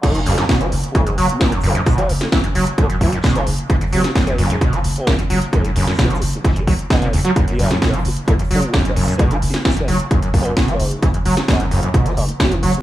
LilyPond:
<<
  \new Staff \with { instrumentName = "Acid bass" } { \clef bass \time 4/4 \tempo 4 = 131 fis,16 fis,16 fis,16 fis,16 b,16 fis16 r8 e16 fis,16 fis16 r16 fis,16 fis,16 fis,16 fis,16 | b,16 fis16 r8 e16 fis,16 fis16 r16 fis,16 fis,16 fis,16 fis,16 b,16 fis16 r8 | e16 fis,16 fis16 r16 fis,16 fis,16 fis,16 fis,16 b,16 fis16 r8 e16 fis,16 fis16 r16 | fis,16 fis,16 fis,16 fis,16 b,16 fis16 r8 e16 fis,16 fis16 r16 g,16 bis,16 e,16 fis16 |
fis,16 fis,16 fis,16 fis,16 b,16 fis16 r8 e16 fis,16 fis16 r16 fis,16 fis,16 fis,16 fis,16 | b,16 fis16 r8 e16 fis,16 fis16 r16 fis,16 fis,16 fis,16 fis,16 b,16 fis16 r8 | e16 fis,16 fis16 r16 fis,16 fis,16 fis,16 fis,16 b,16 fis16 r8 e16 fis,16 fis16 r16 | }
  \new Staff \with { instrumentName = "Sub bass" } { \clef bass \time 4/4 r16 fis,,16 fis,,16 r8 fis,,16 fis,,16 r8 fis,,16 fis,,16 r8 fis,,16 fis,,16 r16 | r16 fis,,16 fis,,16 r8 fis,,16 fis,,16 r8 fis,,16 fis,,16 r8 fis,,16 fis,,16 r16 | r16 fis,,16 fis,,16 r8 fis,,16 fis,,16 r8 fis,,16 fis,,16 r8 fis,,16 fis,,16 r16 | r16 fis,,16 fis,,16 r8 fis,,16 fis,,16 r8 fis,,16 fis,,16 r8 fis,,16 fis,,16 r16 |
r16 fis,,16 fis,,16 r8 fis,,16 fis,,16 r8 fis,,16 fis,,16 r8 fis,,16 fis,,16 r16 | r16 fis,,16 fis,,16 r8 fis,,16 fis,,16 r8 fis,,16 fis,,16 r8 fis,,16 fis,,16 r16 | r16 fis,,16 fis,,16 r8 fis,,16 fis,,16 r8 fis,,16 fis,,16 r8 fis,,16 fis,,16 r16 | }
  \new DrumStaff \with { instrumentName = "Drums" } \drummode { \time 4/4 <cymc hh bd>16 hh16 hho16 <hh sn>16 <hh bd sn>16 hh16 hho16 hh16 <hh bd>16 hh16 hho16 hh16 <hh bd sn>16 hh16 hho16 hh16 | <hh bd>16 hh16 hho16 <hh sn>16 <hh bd sn>16 hh16 hho16 hh16 <hh bd>16 hh16 <hho bd>16 hh16 <hh bd sn>16 hh16 hho16 hh16 | <hh bd>16 hh16 hho16 <hh sn>16 <hh bd sn>16 hh16 hho16 hh16 <hh bd>16 hh16 hho16 hh16 <hh bd sn>16 hh16 hho16 hh16 | <hh bd>16 hh16 hho16 <hh sn>16 <hh bd sn>16 hh16 hho16 hh16 <hh bd>16 hh16 <hho bd>16 hh16 <hh bd sn>16 hh16 hho16 hh16 |
<hh bd>16 hh16 hho16 <hh sn>16 <hh bd sn>16 hh16 hho16 hh16 <hh bd>16 hh16 hho16 hh16 <hh bd sn>16 hh16 hho16 hh16 | <hh bd>16 hh16 hho16 <hh sn>16 <hh bd sn>16 hh16 hho16 hh16 <hh bd>16 hh16 <hho bd>16 hh16 <hh bd sn>16 hh16 hho16 hh16 | <hh bd>16 hh16 hho16 <hh sn>16 <hh bd sn>16 hh16 hho16 hh16 <hh bd>16 hh16 hho16 hh16 <hh bd sn>16 hh16 hho16 hh16 | }
>>